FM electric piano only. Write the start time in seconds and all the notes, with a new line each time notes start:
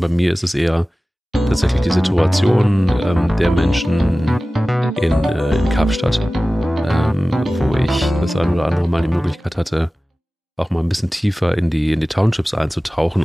1.34 A3 C#4 D4 B4
3.56 A3 C#4 D4 B4
4.96 B4 D5
5.11 C#5 E5
5.24 D5 F#5
5.39 B4 D5
5.51 A3 C4 G4 B4
7.46 A3 C4 G4 B4
8.01 F3 D4 E4 C5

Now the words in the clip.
Bei mir ist es eher tatsächlich die Situation ähm, der Menschen in, äh, in Kapstadt, ähm, wo ich das ein oder andere Mal die Möglichkeit hatte, auch mal ein bisschen tiefer in die, in die Townships einzutauchen.